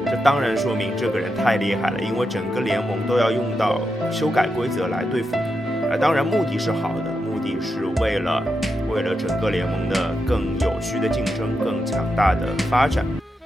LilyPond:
<<
  \new Staff \with { instrumentName = "Felt piano" } { \time 4/4 \key a \dorian \tempo 4 = 91 e''8. d''8. c''8 e''4. r8 | e''8. d''8. c''8 e''4. r8 | e''8. d''16 c''8 e''2 r8 | e''8. d''8. c''8 e''4. r8 |
e''8. d''8. c''8 e''4. r8 | }
  \new Staff \with { instrumentName = "Clean electric guitar" } { \time 4/4 \key a \dorian <a, g e' a'>8 e'8 a'8 e'8 g8 a'8 e'8 a'8 | <a, fis'>8 b8 e'16 fis'8. e8 fis'8 b8 fis'8 | <a, e'>8 c'8 e'8 c'8 e8 e'8 c'8 e'8 | <a, e'>8 c'8 e'8 c'8 e8 e'8 c'8 e'8 |
<a, e'>8 c'8 e'8 c'8 e8 e'8 c'8 e'8 | }
  \new Staff \with { instrumentName = "String machine" } { \time 4/4 \key a \dorian << { g'1 | r1 | g'1~ | g'1~ |
g'1 | } \\ { <a c'>1 | <a e' fis'>1 | <a, c' e'>1 | a1~ |
a1 | } >> }
  \new Staff \with { instrumentName = "Analog synth bass" } { \clef bass \time 4/4 \key a \dorian r1 | r1 | r1 | a,,8 r16 a,,16 a,,8 a,8 a,,8 a,,8 a,,8 g,,8 |
a,,8 r16 a,,16 a,,8 a,8 a,,8 a,,8 a,,8 g,,8 | }
  \new DrumStaff \with { instrumentName = "Drums" } \drummode { \time 4/4 r4 r4 r4 r4 | r4 r4 r4 r4 | r4 r4 r4 r4 | <hh bd>4 <hh sn tamb>4 hh4 <hh sn tamb>8 bd8 |
<hh bd>4 <hh sn tamb>4 hh8 bd8 <hh sn tamb>8 bd8 | }
>>